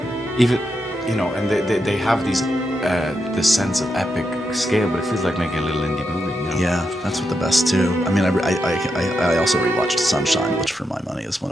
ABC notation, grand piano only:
X:1
M:4/4
L:1/16
Q:1/4=68
K:Em
V:1 name="Grand piano"
C,, F A B A F e F C,, E A B A F e F | B,,, F B c B F ^d F F,, F B c B F d F | E,, G B c B G B2 B,, G B c B G B G |]